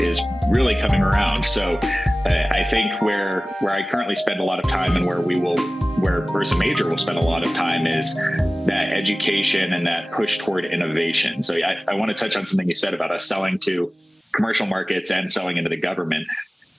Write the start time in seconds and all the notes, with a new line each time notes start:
Already playing: C2 C4 C5 D#5 F5 C6
0.18 G5, closed hi-hat
0.42 C2 F5, closed hi-hat
0.55 C2, kick
0.65 D#5, closed hi-hat
0.88 G1 A#1 G2 D3 A#4 D5 G5, kick, closed hi-hat
1.12 G1 A#5, kick, closed hi-hat, open hi-hat
1.20 closed hi-hat
1.28 closed hi-hat
1.36 cross-stick, closed hi-hat
1.59 F5, closed hi-hat
1.82 G5, snare, clap, closed hi-hat
2.06 G1 G5, kick, closed hi-hat
2.29 G1, kick, closed hi-hat
2.53 F5 G5, closed hi-hat
2.76 F5 G5
3.01 A#5
3.47 G5
3.70 G5
3.93 F5
4.16 D#5
4.41 D5
4.64 C3 C4 C5 D#5 G5 C6, kick, closed hi-hat, crash
4.87 D#3 D#6, kick, closed hi-hat, open hi-hat
4.95 closed hi-hat
5.03 closed hi-hat
5.11 G3, closed hi-hat
5.34 C4, closed hi-hat
5.58 D#4 C6, snare, clap, closed hi-hat
5.81 C3 C6, kick, closed hi-hat
6.04 D#3, kick, closed hi-hat
6.28 G3 A#5, closed hi-hat
6.51 C3 F5 C6, kick, closed hi-hat
6.75 D#3 D#6, closed hi-hat
6.83 closed hi-hat
6.91 closed hi-hat
6.98 G3, closed hi-hat
7.22 C4, kick, closed hi-hat
7.45 D#4 C6, snare, clap, closed hi-hat
7.68 C3 G5, closed hi-hat
7.92 D#3 F5, closed hi-hat
8.15 G3 D#5, closed hi-hat
8.33 D#3
8.37 G3 C4 C5 D#5 G5, kick, floor tom
8.41 C4 D#4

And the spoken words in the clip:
is really coming around. So uh, I think where where I currently spend a lot of time and where we will where Ursa Major will spend a lot of time is that education and that push toward innovation. So I, I want to touch on something you said about us selling to commercial markets and selling into the government.